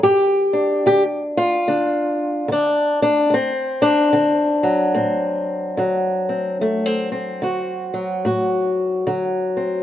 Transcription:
0.03 G2 G4
0.53 D4
0.86 D3 G4
1.37 F4
1.68 D3 D4
2.48 D3 D4
3.02 D4
3.30 D2 C4
3.82 D4
4.13 D3 C4
4.63 F#3
4.94 A2 C4
5.77 D3 F#3
6.29 C4
6.61 D2 A3
6.86 C4
7.12 C4
7.42 D3 F#4
7.94 F#3
8.25 A2 F#4
9.07 D3 F#3
9.57 C4

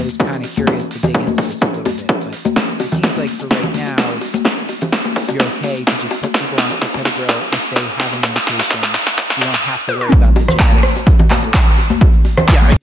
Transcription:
0.09 closed hi-hat, shaker
0.20 kick, closed hi-hat, high bongo, shaker
0.33 closed hi-hat, shaker
0.44 open hi-hat, high bongo
0.56 closed hi-hat, high conga, shaker
0.67 kick, closed hi-hat, shaker
0.80 closed hi-hat, high bongo, shaker
0.91 open hi-hat
1.03 closed hi-hat, high bongo, low conga, shaker
1.15 kick, closed hi-hat, shaker
1.27 closed hi-hat, high bongo, high conga, shaker
1.38 kick, open hi-hat
1.51 closed hi-hat, shaker
1.61 kick, closed hi-hat, high bongo, shaker
1.74 closed hi-hat, shaker
1.85 open hi-hat, high bongo, high conga
1.98 closed hi-hat, shaker
2.09 kick, closed hi-hat, high bongo, shaker
2.21 closed hi-hat, shaker
2.33 open hi-hat
2.45 closed hi-hat, high bongo, high conga, shaker
2.56 kick, snare, closed hi-hat, high bongo, shaker
2.69 closed hi-hat, shaker
2.80 open hi-hat, high bongo
2.92 closed hi-hat, low conga, shaker
3.03 kick, snare, closed hi-hat, high bongo, shaker
3.16 closed hi-hat, high conga, shaker
3.27 open hi-hat
3.39 closed hi-hat, high bongo, shaker
3.51 kick, snare, closed hi-hat, shaker
3.63 closed hi-hat, high bongo, low conga, shaker
3.74 open hi-hat, high conga
3.87 closed hi-hat, high bongo, shaker
3.98 kick, snare, closed hi-hat, shaker
4.10 closed hi-hat, shaker
4.21 open hi-hat, high bongo
4.34 closed hi-hat, high conga, shaker
4.45 kick, snare, closed hi-hat, high bongo, shaker
4.58 closed hi-hat, shaker
4.69 open hi-hat, high bongo
4.81 closed hi-hat, low conga, shaker
4.92 kick, snare, closed hi-hat, shaker
5.05 closed hi-hat, high bongo, high conga, shaker
5.16 kick, open hi-hat
5.28 closed hi-hat, high bongo, shaker
5.40 kick, snare, closed hi-hat, shaker
5.52 closed hi-hat, high bongo, shaker
5.63 open hi-hat, high conga
5.76 closed hi-hat, shaker
5.87 kick, snare, closed hi-hat, high bongo, shaker
6.00 closed hi-hat, shaker
6.11 open hi-hat, high bongo
6.23 closed hi-hat, high conga, shaker
6.34 kick, snare, closed hi-hat, high bongo, shaker
6.47 closed hi-hat, shaker
6.58 snare, open hi-hat
6.70 closed hi-hat, high bongo, low conga, shaker
6.81 kick, snare, closed hi-hat, shaker
6.94 closed hi-hat, high bongo, high conga, shaker
7.05 snare, open hi-hat
7.18 closed hi-hat, high bongo, shaker
7.29 kick, snare, closed hi-hat, shaker
7.41 closed hi-hat, low conga, shaker
7.52 snare, open hi-hat, high bongo, high conga
7.65 closed hi-hat, shaker
7.76 kick, snare, closed hi-hat, high bongo, shaker
7.89 closed hi-hat, shaker
8.00 snare, open hi-hat, high bongo
8.12 closed hi-hat, high conga, shaker
8.23 kick, snare, closed hi-hat, shaker
8.35 snare, closed hi-hat, high bongo, shaker
8.47 snare, open hi-hat
8.59 snare, high bongo, low conga, shaker
8.70 kick, snare, closed hi-hat, shaker
8.83 snare, closed hi-hat, high bongo, high conga, shaker
8.94 kick, snare, open hi-hat
9.07 snare, shaker
9.18 kick, snare, closed hi-hat, high bongo, shaker
9.30 snare, closed hi-hat, shaker
9.41 snare, open hi-hat, high bongo, high conga
9.54 snare, shaker
9.89 high tom
10.01 mid tom
10.12 kick, closed hi-hat, high bongo, shaker
10.25 closed hi-hat, shaker
10.36 open hi-hat, high bongo
10.48 cross-stick, closed hi-hat, low conga, shaker
10.59 kick, clap, closed hi-hat, high bongo, shaker
10.72 closed hi-hat, high conga, shaker
10.83 cross-stick, open hi-hat
10.96 closed hi-hat, high bongo, shaker
11.07 kick, closed hi-hat, shaker
11.19 closed hi-hat, high bongo, low conga, shaker
11.30 clap, open hi-hat, high conga
11.43 closed hi-hat, high bongo, shaker
11.54 kick, clap, closed hi-hat, shaker
11.66 closed hi-hat, shaker
11.78 open hi-hat, high bongo
11.90 closed hi-hat, high conga, shaker
12.01 kick, closed hi-hat, high bongo, shaker
12.14 closed hi-hat, shaker
12.25 open hi-hat, high bongo
12.37 cross-stick, closed hi-hat, low conga, shaker
12.48 kick, clap, closed hi-hat, shaker
12.61 closed hi-hat, high bongo, high conga, shaker
12.72 kick, open hi-hat

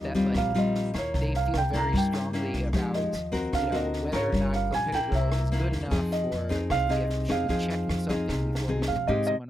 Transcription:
Already playing: D#2 D#3 G3 C4 F4 D#5
0.15 G3 C4 F4, kick, snare
0.34 A#1 A#2 F5, kick, cross-stick, snare
0.55 G3 C4 F4 D#5, snare
0.75 snare
0.94 D#2 A#3 E4, kick, cross-stick, snare
0.98 C#5
1.14 C2 C3, kick, snare
1.34 F5, snare
1.54 C2 G5, cross-stick, snare
1.73 A#3 C#4 E4 A#5, kick, snare
1.93 G2 G3, kick, snare
1.97 G5
2.13 cross-stick, snare
2.33 A#3 C#4 E4, snare
2.53 C2, kick, snare
2.73 F2 F3 G#3 D#4 G4, kick, cross-stick, snare
2.93 D#5, snare
3.13 D#2, snare
3.32 C4 F#4 A#4, kick, snare
3.53 D2 D3 F5, kick, cross-stick, snare
3.72 C4 F#4 A#4 D#5, snare
3.93 snare
4.12 G#1 C#4 F4 A#4 C#5, kick, cross-stick, snare
4.32 G1 G3, kick, snare
4.53 F5, snare
4.73 A#1 G#5, cross-stick, snare
4.92 A#3 E4 G5, kick, snare
5.12 C2 C3 E5, kick, snare
5.32 cross-stick, snare
5.52 A#3 C#4 E4, snare
5.71 E2, kick, snare
5.91 F2 F3 C4 D#4 G#4, kick, cross-stick, snare
6.11 D#5, snare
6.31 F2, snare
6.49 C4 D#4 G#4, kick, snare
6.70 C2 C3 F5, kick, cross-stick, snare
6.89 C4 D#4 G#4 D#5, snare
7.10 snare
7.28 F2 C4 D#4 G#4 F5, kick, cross-stick, snare
7.49 F2 F3 C4 D#4 G#4, kick, snare
7.69 snare
7.89 F2, cross-stick, snare
8.09 C4 D#4 G#4, kick, snare
8.29 C2 C3, kick, snare
8.55 snare
8.68 C4 D#4 G#4, mid tom
8.82 snare
8.88 F2 F5
8.96 floor tom
9.07 G#2 G#3 C4 D#4 G4 D#5
9.27 D#5

